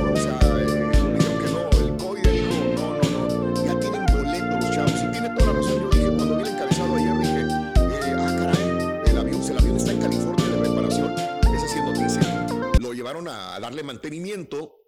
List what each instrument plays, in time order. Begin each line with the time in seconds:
Already playing: tuba D2, analog synth pad G3 C4 F4 G4, analog synth lead D5
0.15 analog synth lead D#5, snare, closed hi-hat
0.40 tuba D2, analog synth pad A3 D4 F4 A4, analog synth lead D5, kick, closed hi-hat
0.68 closed hi-hat
0.93 tuba A1, kick, snare, closed hi-hat
1.19 analog synth lead D5, snare, closed hi-hat
1.46 snare, closed hi-hat
1.72 tuba D2, kick, snare, closed hi-hat
1.99 closed hi-hat
2.23 tuba A#1, analog synth pad C4 D4 F4 A4, analog synth lead A4, kick, crash
2.50 analog synth lead C5, snare, closed hi-hat
2.77 analog synth lead D5, closed hi-hat
3.03 tuba A#1, snare, closed hi-hat
3.29 closed hi-hat
3.42 analog synth lead C5
3.55 closed hi-hat
3.81 closed hi-hat
3.93 analog synth lead G5
4.05 tuba A#1, analog synth pad A#3 D4 F4 A4, analog synth lead F5, kick, closed hi-hat
4.34 tuba A#1, closed hi-hat
4.61 closed hi-hat
4.87 snare, closed hi-hat
5.14 closed hi-hat
5.38 tuba D2, analog synth lead C5, kick, snare, closed hi-hat
5.66 snare, closed hi-hat
5.91 tuba D#2, analog synth pad A#3 D4 F4 G4, analog synth lead D5, kick, closed hi-hat
6.18 analog synth lead D#5, closed hi-hat
6.43 analog synth lead G5, closed hi-hat
6.70 tuba D#2, analog synth lead A5, snare, closed hi-hat
6.98 closed hi-hat
7.23 analog synth lead G5, snare, closed hi-hat
7.49 closed hi-hat
7.75 tuba F2, analog synth pad C4 D#4 G4 A4, analog synth lead D#5, kick, closed hi-hat
8.01 tuba F2, analog synth lead F5, closed hi-hat
8.28 closed hi-hat
8.53 analog synth lead D#5, snare, closed hi-hat
8.80 closed hi-hat
9.06 tuba C2, analog synth lead D5, kick, closed hi-hat
9.33 closed hi-hat
9.59 tuba A#1, analog synth pad C4 D4 F4 A4, kick, closed hi-hat
9.85 snare, closed hi-hat
10.11 closed hi-hat
10.38 tuba A#1, analog synth lead D5, snare, closed hi-hat
10.64 closed hi-hat
10.91 analog synth lead F5, closed hi-hat
11.17 snare, closed hi-hat
11.42 tuba A#1, analog synth pad A#3 D4 F4 A4, analog synth lead A#5, kick, closed hi-hat
11.69 tuba A#1, analog synth lead A5, closed hi-hat
11.95 analog synth lead G5, closed hi-hat
12.21 analog synth lead F5, snare, closed hi-hat
12.48 analog synth lead A#4, closed hi-hat
12.62 analog synth lead C5
12.74 tuba A#1, kick, snare, closed hi-hat